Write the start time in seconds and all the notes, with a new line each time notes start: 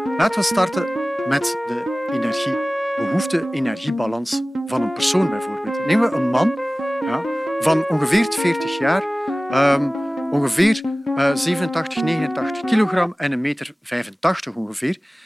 0.06 C4 A#4
0.29 A#4
0.51 A#3
0.74 C#4 C5
0.96 D#4 C#5
1.19 F4
1.41 F4 A#4
1.86 D#4 C5
2.09 C#4 C#5
2.31 F4
2.53 D#4
2.98 C#4
3.20 C4
3.43 C4
3.65 C#4
3.88 A#3
4.33 C#4
4.55 C4
4.77 C#4 F4
4.99 C#4 G#4
5.23 C#4
5.67 C4 C5
5.90 C#4
6.11 D#4 C#5
6.34 C#4 C#5
6.57 C5
6.79 C4 C#5
7.02 C#4 A#4
7.25 D#4 C5
7.47 E4 C#5
7.70 F#4
7.92 G#4
8.15 E4
8.37 C#4 A#4
8.60 E4
8.83 D#4 G#4
9.28 C#4 F#4
9.50 C4
9.72 C4 E4
9.95 C#4
10.17 C4
10.62 C#4
10.84 C4
11.07 C#4
11.29 C4 C#4
11.52 C4
11.96 A#3 F#4
12.19 C4
12.40 C#4 F4
12.63 C4 F#4
12.75 G#4
12.85 F#4